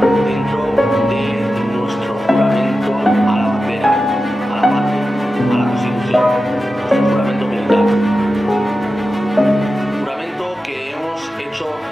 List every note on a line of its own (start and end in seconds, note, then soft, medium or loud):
0.02 2.26 C#2 medium
0.02 0.78 A#4 medium
0.78 2.31 A#2 soft
0.78 1.92 C#5 medium
2.29 4.57 C#2 medium
2.29 3.06 E5 medium
3.06 4.61 G#2 soft
3.06 3.84 F#5 medium
3.84 4.61 G#5 medium
4.63 6.89 C#2 soft
4.63 6.12 F#5 medium
5.39 6.92 B2 soft
6.14 6.91 D#5 medium
6.14 6.87 F#5 soft
6.14 6.89 B5 soft
6.21 6.91 D#6 soft
6.91 9.35 C#2 medium
6.91 7.69 C#5 medium
7.70 9.39 G#2 soft
7.70 8.50 A#4 medium
8.48 9.38 G#4 soft
9.37 10.08 C#2 soft
9.37 10.08 D#5 medium